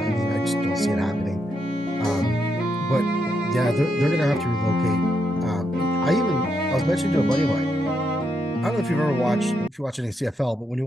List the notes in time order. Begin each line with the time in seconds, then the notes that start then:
Already playing: A#3 D#4 F4
0.07 A#2
0.13 C#4
0.43 F3
0.79 G#3
1.14 F3
1.51 C#4
1.87 F4
2.04 G#4
2.21 A#2 D#4
2.57 F3 F4
2.93 G#3
3.27 F3
3.63 C#4 G#4
3.98 C#4
4.32 F2
4.36 C4
4.67 F3
5.02 A3
5.36 F3
5.73 C4
6.08 A4
6.43 F#2 D#4
6.78 D#3 C#4
7.14 G#3
7.31 A#3
7.48 D#3
7.85 C4 D#4
8.20 A#3 F4
8.55 A#2
8.90 F3
9.26 G#3
9.60 F3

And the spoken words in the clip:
I mean, I just don't see it happening. Um, but yeah, they're they're gonna have to relocate. Um, I even I was mentioning to a buddy of mine. I don't know if you've ever watched if you watch any CFL, but when you